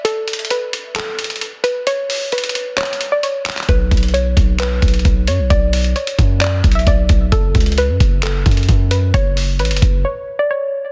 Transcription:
<<
  \new Staff \with { instrumentName = "Synth pluck" } { \time 4/4 \key b \minor \tempo 4 = 132 a'4 b'4 a'4. b'8 | cis''4 b'4 cis''8. d''16 cis''4 | b'4 cis''4 b'4. cis''8 | d''4 cis''4 d''8. e''16 d''8 r8 |
a'4 b'4 a'4. b'8 | cis''4 b'4 cis''8. d''16 cis''4 | }
  \new Staff \with { instrumentName = "808-style bass" } { \clef bass \time 4/4 \key b \minor r1 | r1 | b,,8 b,,4 b,,4 b,,8 b,,8 fis,16 b,,16 | b,,4 r8 fis,4 b,,8 b,,8 b,,8 |
fis,,8 cis,8. fis,16 fis,,4 fis,8 fis,4 | fis,,4 a,,16 fis,,16 fis,,8 r2 | }
  \new DrumStaff \with { instrumentName = "Drums" } \drummode { \time 4/4 hh8 hh32 hh32 hh32 hh32 hh8 hh8 <hc hh>8 hh32 hh32 hh32 hh32 hh8 hh8 | hh8 hho8 hh32 hh32 hh32 hh32 hh8 \tuplet 3/2 { <hc hh>16 hh16 hh16 hh16 r16 r16 } hh8 <hc hh>32 hh32 <hc hh>32 hh32 | <hh bd>8 <hh bd>32 hh32 hh32 hh32 hh8 <hh bd>8 <hc hh>8 <hh bd>32 hh32 hh32 hh32 <hh bd>8 hh8 | <hh bd>8 <hh hho>16 hh16 hh16 hh16 <hh bd>8 \tuplet 3/2 { <hc hh>16 r16 r16 <hh bd>16 hh16 hh16 } <hh bd>8 <hh bd>8 |
<hh bd>8 <hh bd>32 hh32 hh32 hh32 hh8 <hh bd>8 <hc hh>8 <hh bd>32 hh32 hh32 hh32 <hh bd>8 hh8 | <hh bd>8 hho8 hh32 hh32 hh32 hh32 <hh bd>8 r4 r4 | }
>>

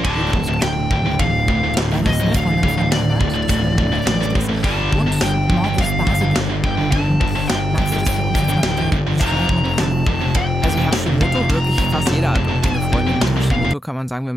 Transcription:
<<
  \new Staff \with { instrumentName = "Lead electric guitar" } { \time 4/4 \key d \minor \tempo 4 = 105 a''4 g''4 f''4 r8 ees''8 | f''4 d''2~ d''8 r8 | a''4 g''4 f''4 r8 g''8 | a''4 g''2~ g''8 r8 |
bes''4 a''4 g''4 r8 f''8 | bes''4 a''4 g''4 r8 f''8 | }
  \new Staff \with { instrumentName = "Distorted electric guitar" } { \clef bass \time 4/4 \key d \minor <d, a, d>8 <d, a,>16 <d, a,>16 <d, a,>8 <d, a,>16 <d, a,>16 <d, a,>8 <d, a,>16 <d, a,>16 <d, a,>16 <d, a,>16 <d, a,>16 <d, a,>16 | <d, a,>8 <d, a,>16 <d, a,>16 <d, a,>8 <d, a,>16 <d, a,>16 <d, a,>8 <d, a,>16 <d, a,>16 <d, a,>16 <d, a,>16 <d, a,>16 <d, a,>16 | <g, d g>8 <g, d>16 <g, d>16 <g, d>8 <g, d>16 <g, d>16 <g, d>8 <g, d>16 <g, d>16 <g, d>16 <g, d>16 <g, d>16 <g, d>16 | <g, d>8 <g, d>16 <g, d>16 <g, d>8 <g, d>16 <g, d>16 <g, d>8 <g, d>16 <g, d>16 <g, d>16 <g, d>16 <g, d>16 <g, d>16 |
<f, c f>8 <f, c>16 <f, c>16 <f, c>8 <f, c>16 <f, c>16 <f, c>8 <f, c>16 <f, c>16 <f, c>16 <f, c>16 <f, c>16 <f, c>16 | <f, c>8 <f, c>16 <f, c>16 <f, c>8 <f, c>16 <f, c>16 <f, c>8 <f, c>16 <f, c>16 <f, c>16 <f, c>16 <f, c>16 <f, c>16 | }
  \new Staff \with { instrumentName = "Picked electric bass" } { \clef bass \time 4/4 \key d \minor d,,8 d,,8 d,,8 d,,8 d,,8 d,,8 d,,8 d,,8 | d,,8 d,,8 d,,8 d,,8 d,,4 a,,8 a,,8 | g,,8 g,,8 g,,8 g,,8 g,,8 g,,8 g,,8 g,,8 | g,,8 g,,8 g,,8 g,,8 g,,4 d,,8 g,,8 |
f,,8 f,,8 f,,8 f,,8 f,,8 f,,8 f,,8 f,,8 | f,,8 f,,8 f,,8 f,,8 f,,4 c,8 f,,8 | }
  \new DrumStaff \with { instrumentName = "Drums" } \drummode { \time 4/4 <bd rb>8 bd8 <rb sn>8 bd8 <bd rb>8 bd8 <rb sn>8 bd8 | <bd rb>8 bd8 <rb sn>8 bd8 <bd rb>8 bd8 <rb sn>8 bd8 | <bd rb>8 bd8 <rb sn>8 bd8 <bd rb>8 bd8 <rb sn>8 bd8 | <bd rb>8 bd8 <rb sn>8 bd8 <bd rb>8 bd8 <rb sn>8 bd8 |
<bd rb>8 bd8 <rb sn>8 bd8 <bd rb>8 bd8 <rb sn>8 bd8 | <bd rb>8 bd8 <rb sn>8 bd8 <bd rb>8 bd8 <rb sn>8 bd8 | }
>>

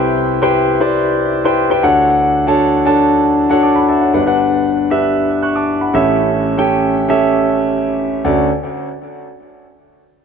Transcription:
<<
  \new Staff \with { instrumentName = "Grand piano" } { \time 4/4 \key d \major \tempo 4 = 117 << { r1 | r2. <a'' d'''>16 <fis'' b''>16 <e'' a''>16 <cis'' fis''>16~ | <cis'' fis''>16 r2 r16 <cis''' fis'''>16 <a'' d'''>8 <fis'' b''>8 r16 | r1 |
r1 | } \\ { <e' g' b' c'' g''>8 r16 <e' g' b' c'' g''>8 r16 <e' g' b' c'' d''>8. r8 <e' g' b' c'' g''>16 r16 <e' g' b' c'' g''>16 <d' fis' a' cis'' fis''>8~ | <d' fis' a' cis'' fis''>8 r16 <d' fis' a' cis'' a''>8 r16 <d' fis' a' cis'' a''>8. r8 <d' fis' a' cis'' fis''>16 r4 | <d' g' b' fis''>16 <d' g' b' fis''>8. r8 <d' g' b' e''>4~ <d' g' b' e''>16 r8. <cis' g' a' e''>8~ | <cis' g' a' e''>8 r16 <cis' g' a' g''>8 r8 <cis' g' a' e''>4~ <cis' g' a' e''>16 r4 |
<cis' fis' a' d''>8 r2. r8 | } >> }
  \new Staff \with { instrumentName = "Grand piano" } { \clef bass \time 4/4 \key d \major <c, c>2.~ <c, c>8 <d, d>8~ | <d, d>2.~ <d, d>8 r8 | <g,, g,>2.~ <g,, g,>8 <a,, a,>8~ | <a,, a,>2.~ <a,, a,>8 r8 |
d,8 r2. r8 | }
>>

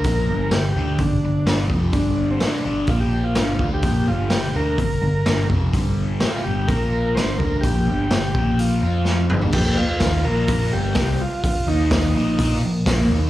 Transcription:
<<
  \new Staff \with { instrumentName = "Transistor combo organ" } { \time 4/4 \key g \minor \tempo 4 = 126 bes'4 g'4 d'4. r8 | d'8. c'16 d'8 d'8 f'16 g'8 f'16 f'8. g'16~ | g'8 f'8 g'8 bes'8 bes'4. r8 | r4 g'16 f'16 g'8 bes'4 c''8 bes'8 |
g'2 f'4. r8 | g'8 f'4 bes'4 g'4 f'8 | f'8 ees'2 r4. | }
  \new Staff \with { instrumentName = "Overdriven electric guitar" } { \clef bass \time 4/4 \key g \minor <bes, f bes>8 <g, d g>8 <g, d>8 <d a d'>8 <g, d>8 <g, d>8 <g, d g>8 <f, c f>8 | <g, d g>4 <a, e a>8 <g, d g>8 <bes, f bes>4 <g, d g>8 <d a d'>8 | <bes, f bes>8 <g, d g>8 <g, d>8 <d a d'>8 <g, d>8 <g, d>8 <g, d g>8 <f, c f>8 | <g, d g>4 <a, e a>8 <g, d g>8 <bes, f bes>4 <g, d g>8 <d a d'>8 |
<bes, f bes>8 <g, d g>8 <g, d>8 <bes, f bes>4 <f c' f'>4 <g, d g>8 | <bes, f bes>8 r8 <ees bes ees'>8 <bes, f bes>4 <g, d g>8 <c g c'>8 r8 | r8 <ees bes ees'>4 <bes, f bes>8 <bes f' bes'>8 <bes, f>8 <bes, f bes>8 <ees bes ees'>8 | }
  \new Staff \with { instrumentName = "Picked electric bass" } { \clef bass \time 4/4 \key g \minor bes,,8 g,,8 g,,8 d,8 g,,8 g,,8 g,,8 f,,8 | g,,4 a,,8 g,,8 bes,,4 g,,8 d,8 | bes,,8 g,,8 g,,8 d,8 g,,8 g,,8 g,,8 f,,8 | g,,4 a,,8 g,,8 bes,,4 g,,8 d,8 |
bes,,8 g,,8 g,,8 bes,,4 f,4 g,,8 | bes,,8 r8 ees,8 bes,,4 g,,8 c,8 r8 | r8 ees,4 bes,,8 bes,8 bes,,8 bes,,8 ees,8 | }
  \new DrumStaff \with { instrumentName = "Drums" } \drummode { \time 4/4 <hho bd>4 <hho sn>4 <hho bd>4 <hho sn>8 bd8 | <hho bd>4 <hho sn>4 <hho bd>4 <hho sn>8 bd8 | <hho bd>4 <hho sn>4 <hho bd>4 <hho sn>8 bd8 | <hho bd>4 <hho sn>4 <hho bd>4 <hho sn>8 bd8 |
<hho bd>4 <hho sn>8 bd8 hho4 sn8 toml16 tomfh16 | <cymc bd>4 <hho bd sn>4 <hho bd>4 <hho bd sn>4 | <hho bd>4 <hho bd sn>4 <hho bd>4 <hho bd sn>4 | }
>>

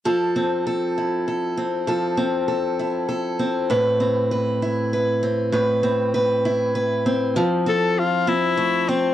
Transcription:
<<
  \new Staff \with { instrumentName = "Tenor saxophone" } { \time 6/8 \key f \lydian \tempo 4. = 66 r2. | r2. | r2. | r2. |
r8 a'8 f'8 e'4 c'8 | }
  \new Staff \with { instrumentName = "Steel-string acoustic guitar" } { \time 6/8 \key f \lydian <f a'>8 c'8 a'8 e'8 a'8 c'8 | <f a'>8 c'8 a'8 e'8 a'8 c'8 | <a, b'>8 c'8 b'8 e'8 b'8 c'8 | <a, b'>8 c'8 b'8 e'8 b'8 c'8 |
f8 c'4 c'8 a8 c'8 | }
>>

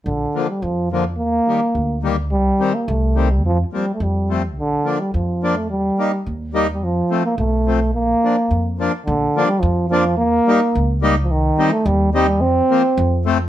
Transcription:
<<
  \new Staff \with { instrumentName = "Accordion" } { \time 2/4 \key bes \major \tempo 4 = 107 r8 <d f bes>8 r8 <d f bes>8 | r8 <ees g bes>8 r8 <ees g bes>8 | r8 <ees g c'>8 r8 <ees g c'>8 | r8 <f bes c'>8 r8 <f a c'>8 |
r8 <f bes d'>8 r8 <f bes d'>8 | r8 <g bes ees'>8 r8 <g bes ees'>8 | r8 <f a c'>8 r8 <f a c'>8 | r8 <f bes d'>8 r8 <f bes d'>8 |
r8 <f bes d'>8 r8 <f bes d'>8 | r8 <g bes ees'>8 r8 <g bes ees'>8 | r8 <g c' ees'>8 r8 <g c' ees'>8 | r8 <f bes c'>8 r8 <f a c'>8 | }
  \new Staff \with { instrumentName = "Euphonium" } { \clef bass \time 2/4 \key bes \major d8. g16 f8 f8 | bes4. r8 | g8. bes16 a8. g16 | f8 g16. a32 g8. r16 |
d8. g16 f8. a16 | g4 r8. r32 g32 | f8. bes16 a4 | bes4. r8 |
d8. g16 f8 f8 | bes4. r16. f32 | ees8. a16 g8 g8 | c'4. r8 | }
  \new Staff \with { instrumentName = "Upright bass" } { \clef bass \time 2/4 \key bes \major bes,,8 r8 f,4 | ees,8 r8 d,4 | c,8 r8 c,4 | f,8 r8 f,4 |
bes,,8 r8 f,4 | ees,8 r8 ees,4 | f,8 r8 ces,4 | bes,,8 r8 f,4 |
bes,,8 r8 f,4 | ees,8 r8 des,4 | c,8 r8 ees,4 | f,8 r8 f,4 | }
>>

